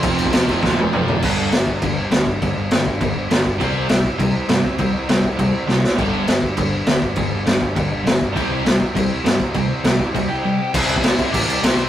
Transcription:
<<
  \new Staff \with { instrumentName = "Lead electric guitar" } { \time 4/4 \key c \major \tempo 4 = 202 <c' c''>2. r4 | r1 | r1 | r1 |
r1 | r1 | r1 | r1 |
r2 r8 <g' g''>4. | <e' e''>2 <d' d''>4 <c' c''>4 | }
  \new Staff \with { instrumentName = "Distorted electric guitar" } { \clef bass \time 4/4 \key c \major <f, c f>4 <f, c f>4 <f, c f>4 <f, c f>4 | <g, d g>4 <g, d g>4 <g, d g>4 <g, d g>4 | <g, d g>4 <g, d g>4 <g, d g>4 <g, d g>4 | <c g c'>4 <c g c'>4 <c g c'>4 <c g c'>4 |
<c g c'>4 <c g c'>4 <c g c'>4 <c g c'>4 | <g, d g>4 <g, d g>4 <g, d g>4 <g, d g>4 | <g, d g>4 <g, d g>4 <g, d g>4 <g, d g>4 | <c g c'>4 <c g c'>4 <c g c'>4 <c g c'>4 |
<c g c'>4 <c g c'>4 <c g c'>4 <c g c'>4 | <c g c'>4 <c g c'>4 <c g c'>4 <c g c'>4 | }
  \new Staff \with { instrumentName = "Distorted electric guitar" } { \clef bass \time 4/4 \key c \major <f, c f>4. <f, c f>4. <f, c f>4 | <g, d g>4 <g, d>8 r8 <g, d>8 r8 <g, d>8 r8 | <g, d>8 r8 <g, d>8 r8 <g, d>8 r8 <g, d>8 r8 | <c g c'>4 <c g>8 r8 <c g>8 r8 <c g>8 r8 |
<c g>8 r8 <c g>8 r8 <c g>8 r8 <c g>8 r8 | <g, d g>4 <g, d>8 r8 <g, d>8 r8 <g, d>8 r8 | <g, d>8 r8 <g, d>8 r8 <g, d>8 r8 <g, d>8 r8 | <c g c'>4 <c g>8 r8 <c g>8 r8 <c g>8 r8 |
<c g>8 r8 <c g>8 r8 <c g>8 r8 <c g>8 r8 | <c g c'>4. <c g c'>4. <c g c'>4 | }
  \new Staff \with { instrumentName = "Overdriven electric guitar" } { \clef bass \time 4/4 \key c \major <f, c f>4. <f, c f>4. <f, c f>4 | <g, d g>4 <g, d>8 r8 <g, d>8 r8 <g, d>8 r8 | <g, d>8 r8 <g, d>8 r8 <g, d>8 r8 <g, d>8 r8 | <c g c'>4 <c g>8 r8 <c g>8 r8 <c g>8 r8 |
<c g>8 r8 <c g>8 r8 <c g>8 r8 <c g>8 r8 | <g, d g>4 <g, d>8 r8 <g, d>8 r8 <g, d>8 r8 | <g, d>8 r8 <g, d>8 r8 <g, d>8 r8 <g, d>8 r8 | <c g c'>4 <c g>8 r8 <c g>8 r8 <c g>8 r8 |
<c g>8 r8 <c g>8 r8 <c g>8 r8 <c g>8 r8 | r1 | }
  \new Staff \with { instrumentName = "Picked electric bass" } { \clef bass \time 4/4 \key c \major f,,8 f,,8 f,,8 f,,8 d,8 f,,8 f,,8 a,,8 | g,,8 g,,8 g,,4 g,,4 d,8 g,,8 | g,,8 g,,8 g,,8 g,,8 g,,8 g,,8 g,,8 g,,8 | c,8 c,8 c,4 c,4 g,8 c,8 |
c,8 c,8 c,8 c,8 c,8 c,8 c,8 c,8 | g,,8 g,,8 g,,4 g,,4 d,8 g,,8 | g,,8 g,,8 g,,8 g,,8 g,,8 g,,8 g,,8 g,,8 | c,8 c,8 c,4 c,4 g,8 c,8 |
c,8 c,8 c,8 c,8 c,8 c,8 r4 | c,8 c,8 c,8 c,8 a,,8 c,8 c,8 c,8 | }
  \new DrumStaff \with { instrumentName = "Drums" } \drummode { \time 4/4 <cymc bd>8 cymc16 bd16 <cymc sn>8 <cymc bd>8 <bd sn>8 tommh8 toml8 tomfh8 | <cymc bd>4 <cymc sn>8 bd8 <cymc bd>4 <cymc sn>8 bd8 | <cymc bd>4 <cymc sn>8 bd8 <cymc bd>4 <cymc sn>8 bd8 | <cymc bd>4 <cymc sn>8 bd8 <cymc bd>4 <cymc sn>8 bd8 |
<cymc bd>4 <cymc sn>8 bd8 <cymc bd>4 sn8 sn8 | <cymc bd>4 <cymc sn>8 bd8 <cymc bd>4 <cymc sn>8 bd8 | <cymc bd>4 <cymc sn>8 bd8 <cymc bd>4 <cymc sn>8 bd8 | <cymc bd>4 <cymc sn>8 bd8 <cymc bd>4 <cymc sn>8 bd8 |
<cymc bd>4 <cymc sn>8 bd8 <cymc bd>4 r4 | <cymc bd>8 cymc16 bd16 <cymc sn>8 <cymc bd>8 <cymc bd>8 cymc8 <cymc sn>8 cymc8 | }
>>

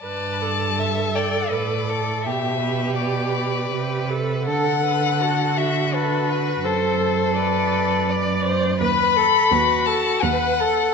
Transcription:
<<
  \new Staff \with { instrumentName = "Violin" } { \time 3/4 \key g \major \tempo 4 = 82 a''4. g''8 d''4 | e''4 d''4. r8 | fis''4. e''8 b'4 | c''4 b'4. r8 |
b''4. a''8 fis''4 | }
  \new Staff \with { instrumentName = "Violin" } { \time 3/4 \key g \major d''4 e''8 d''8 b'8 a'8 | g'8 b'2~ b'8 | a'8 b'8 a'8 fis'8 a'8 b'8 | a'8 a'4. d''8 c''8 |
b'8 a'8 fis'4 b'8 a'8 | }
  \new Staff \with { instrumentName = "Viola" } { \time 3/4 \key g \major b'8 a'2~ a'8 | g'2 g'8 a'8 | a'4 fis'4 fis'4 | a'4 d''4 d''4 |
b'8 a'8 b'8 a'8 b'8 a'8 | }
  \new Staff \with { instrumentName = "Cello" } { \clef bass \time 3/4 \key g \major g,2 a,4 | b,2 c4 | d2. | fis,2. |
dis,4 dis,4 dis,4 | }
>>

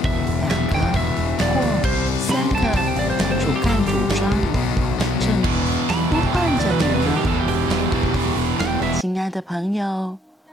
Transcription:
<<
  \new Staff \with { instrumentName = "Lead electric guitar" } { \time 4/4 \key e \minor \tempo 4 = 133 e''4 e''8 g''8 e''4 d''4 | c''8 r8 c'''8 a''16 g''16 a''16 g''16 d''16 c''16 d''16 c''16 a'16 g'16 | a'16 g'16 g'4. r2 | r4 b''8 a''16 g''16 a''16 g''16 d''16 b'16 d''16 b'16 a'16 g'16 |
a'16 g'16 g'2 r8 g''8 e''8 | }
  \new Staff \with { instrumentName = "Overdriven electric guitar" } { \clef bass \time 4/4 \key e \minor <e, b, e>4 <e, b, e>8 <e, b, e>8 <e, b, e>4 <e, b, e>8 <e, b, e>8 | <c g c'>4 <c g c'>8 <c g c'>8 <c g c'>4 <c g c'>8 <c g c'>8 | <g, d g>4 <g, d g>8 <g, d g>8 <b, fis b>4 <b, fis b>8 <b, fis b>8 | <e, b, e>4 <e, b, e>8 <e, b, e>8 <e, b, e>4 <e, b, e>8 <e, b, e>8 |
<e, b, e>4 <e, b, e>8 <e, b, e>8 <e, b, e>4 <e, b, e>8 <e, b, e>8 | }
  \new Staff \with { instrumentName = "Overdriven electric guitar" } { \clef bass \time 4/4 \key e \minor r1 | r1 | r1 | <e, b, e>4 <e, b, e>8 <e, b, e>8 <e, b, e>4 <e, b, e>8 <e, b, e>8 |
<e, b, e>4 <e, b, e>8 <e, b, e>8 <e, b, e>4 <e, b, e>8 <e, b, e>8 | }
  \new Staff \with { instrumentName = "Picked electric bass" } { \clef bass \time 4/4 \key e \minor e,,8 e,,8 e,,8 e,,8 e,,8 e,,8 e,,8 d,8 | c,4 c8 c,8 c,8 a,,8 fis,,4 | g,,8 g,,8 g,,8 c,8 b,,8 b,,8 b,,8 b,,8 | e,,4 e,8 e,,8 e,,8 d,8 e,,4 |
e,,8 e,,8 e,,8 e,,8 e,,8 e,,8 e,,8 e,,8 | }
  \new DrumStaff \with { instrumentName = "Drums" } \drummode { \time 4/4 <hho bd>8 hho8 <hho sn>8 <hho bd>16 bd16 <hho bd>8 hho8 <hho sn>16 sn16 hho8 | <cymc bd>8 hho8 <hho sn>8 <hho bd>16 bd16 <hho bd>8 hho8 <hho sn>8 hho8 | <hho bd>8 hho8 <hho sn>8 <hho bd>16 <bd sn>16 <hho bd>8 <hho bd>8 <hho sn>8 hho8 | <cymc bd>8 hho8 <hho sn>8 <hho bd>16 bd16 <hho bd>8 hho8 <hho sn>8 hho8 |
<hho bd>8 hho8 <hho sn>8 <hho bd>16 <bd sn>16 <hho bd>8 hho8 <hho sn>8 hho8 | }
>>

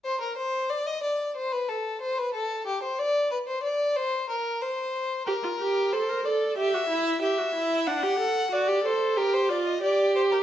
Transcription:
<<
  \new Staff \with { instrumentName = "Violin" } { \time 4/4 \key g \phrygian \tempo 4 = 92 c''16 bes'16 c''8 d''16 ees''16 d''8 c''16 b'16 a'8 c''16 b'16 a'8 | g'16 c''16 d''8 b'16 c''16 d''8 c''8 bes'8 c''4 | bes'4 c''8 d''8 e''4 e''4 | fis''4 d''8 c''8 bes'16 c''16 d''16 ees''16 d''8 c''16 bes'16 | }
  \new Staff \with { instrumentName = "Viola" } { \time 4/4 \key g \phrygian r1 | r1 | g'16 f'16 g'8 a'16 bes'16 a'8 g'16 fis'16 e'8 g'16 fis'16 e'8 | d'16 g'16 a'8 fis'16 g'16 a'8 g'8 f'8 g'4 | }
>>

